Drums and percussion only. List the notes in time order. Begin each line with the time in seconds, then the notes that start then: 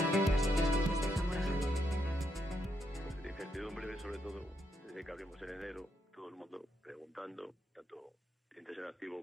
0.13 shaker
0.27 kick, muted conga
0.43 shaker
0.57 shaker
0.72 shaker
0.86 high conga, low conga
1.02 shaker
1.16 kick, shaker
1.32 shaker
1.46 high conga
1.61 muted conga, high conga, shaker
1.76 shaker
1.91 high conga, shaker
2.21 low conga, shaker
2.35 shaker
2.51 shaker
2.64 kick, muted conga
2.81 shaker
2.95 shaker
3.10 kick, shaker
3.40 shaker
3.54 kick, shaker
3.69 shaker
3.84 high conga
3.99 muted conga, shaker
4.13 shaker
4.28 high conga, shaker
4.43 kick
4.59 low conga, shaker
4.73 shaker
4.88 high conga, shaker
5.02 kick, muted conga
5.18 shaker
5.32 shaker
5.48 shaker
5.61 high conga, low conga
5.77 shaker